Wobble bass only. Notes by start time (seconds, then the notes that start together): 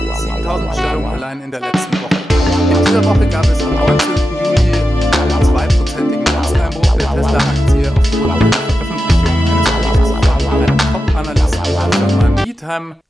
Already playing: A1
2.30 D2
2.47 F2
3.72 A1
5.13 D2
6.27 D2
6.83 A1
6.99 C#2
8.25 E2
9.66 A1
10.23 C#2
11.36 D2
11.52 F2